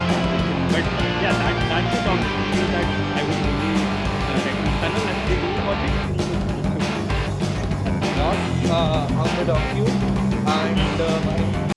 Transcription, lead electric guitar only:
0, 0, Header, 1, 2, 480
1, 0, Start_track
1, 0, Tempo, 305033
1, 1580, Time_signature, 4, 2, 24, 8
1, 18450, End_track
2, 0, Start_track
2, 0, Title_t, "Lead electric guitar"
2, 0, Program_c, 0, 29
2, 91, Note_on_c, 0, 76, 82
2, 119, Note_on_c, 0, 64, 69
2, 783, Note_off_c, 0, 76, 0
2, 798, Note_off_c, 0, 64, 0
2, 1539, Note_on_c, 0, 74, 95
2, 1559, Note_on_c, 0, 62, 72
2, 2013, Note_off_c, 0, 62, 0
2, 2023, Note_on_c, 0, 77, 110
2, 2052, Note_off_c, 0, 74, 0
2, 2055, Note_on_c, 0, 65, 82
2, 2371, Note_off_c, 0, 77, 0
2, 2390, Note_on_c, 0, 77, 90
2, 2399, Note_off_c, 0, 65, 0
2, 2477, Note_off_c, 0, 77, 0
2, 2483, Note_on_c, 0, 79, 124
2, 2526, Note_on_c, 0, 67, 94
2, 2918, Note_off_c, 0, 79, 0
2, 2924, Note_on_c, 0, 77, 97
2, 2975, Note_off_c, 0, 67, 0
2, 2985, Note_on_c, 0, 65, 72
2, 3421, Note_off_c, 0, 77, 0
2, 3427, Note_on_c, 0, 79, 95
2, 3443, Note_off_c, 0, 65, 0
2, 3497, Note_on_c, 0, 67, 74
2, 5072, Note_off_c, 0, 79, 0
2, 5106, Note_off_c, 0, 67, 0
2, 18450, End_track
0, 0, End_of_file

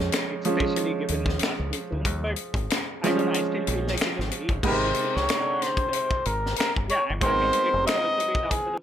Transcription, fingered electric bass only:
0, 0, Header, 1, 3, 480
1, 0, Start_track
1, 0, Key_signature, -4, "major"
1, 0, Tempo, 645161
1, 1524, Time_signature, 4, 2, 24, 8
1, 6529, End_track
2, 0, Start_track
2, 0, Title_t, "Fingered electric bass"
2, 0, Program_c, 0, 33
2, 814, Note_on_c, 0, 39, 90
2, 1017, Note_off_c, 0, 39, 0
2, 1186, Note_on_c, 0, 37, 76
2, 1273, Note_off_c, 0, 37, 0
2, 1429, Note_on_c, 0, 38, 89
2, 1532, Note_off_c, 0, 38, 0
2, 1532, Note_on_c, 0, 39, 107
2, 1736, Note_off_c, 0, 39, 0
2, 1894, Note_on_c, 0, 32, 92
2, 1986, Note_off_c, 0, 32, 0
2, 2737, Note_on_c, 0, 34, 100
2, 2939, Note_off_c, 0, 34, 0
2, 3116, Note_on_c, 0, 32, 90
2, 3198, Note_off_c, 0, 32, 0
2, 3346, Note_on_c, 0, 31, 82
2, 3432, Note_off_c, 0, 31, 0
2, 3452, Note_on_c, 0, 32, 107
2, 3656, Note_off_c, 0, 32, 0
2, 3841, Note_on_c, 0, 36, 97
2, 3921, Note_off_c, 0, 36, 0
2, 4658, Note_on_c, 0, 32, 103
2, 4860, Note_off_c, 0, 32, 0
2, 5040, Note_on_c, 0, 31, 91
2, 5121, Note_off_c, 0, 31, 0
2, 5282, Note_on_c, 0, 31, 93
2, 5376, Note_off_c, 0, 31, 0
2, 5376, Note_on_c, 0, 32, 109
2, 5578, Note_off_c, 0, 32, 0
2, 5756, Note_on_c, 0, 29, 99
2, 5838, Note_off_c, 0, 29, 0
2, 6529, End_track
3, 0, Start_track
3, 0, Title_t, "Muted fingered electric bass strokes"
3, 1051, Note_on_c, 9, 29, 48
3, 1125, Note_off_c, 9, 29, 0
3, 6529, End_track
0, 0, End_of_file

